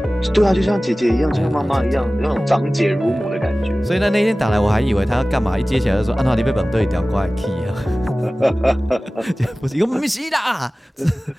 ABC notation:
X:1
M:4/4
L:1/16
Q:1/4=142
K:C#phr
V:1 name="Grand piano"
B2 A4 B2 z2 F6 | c2 B4 c2 z2 d2 e2 d2 | c2 B4 c2 z2 G6 | B2 A4 B2 z2 c2 d2 c2 |
B2 A4 B2 z2 F6 | E2 z12 z2 |]
V:2 name="Analog synth pad"
[B,,A,D]16 | [C,G,E]16- | [C,G,E]16 | [B,,A,D]16- |
[B,,A,D]16 | z16 |]
V:3 name="808-style bass" clef=bass
B,,,6 z4 B,,,2 B,,2 z2 | C,,6 C,6 z4 | C,,4 C, C,, z4 C,,2 C,,4 | B,,,6 B,,,8- B,,,2 |
B,,,6 z4 B,,,2 B,,2 z2 | C,,4 z12 |]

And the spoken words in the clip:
对啊，就像姐姐一样，就像妈妈一样，那种长姐如母的感觉。所以呢，那天打来，我还以为他要干嘛，一接起来就说：“啊，那你被本队调过来 key 啊？” 就 不是，伊讲不是啦，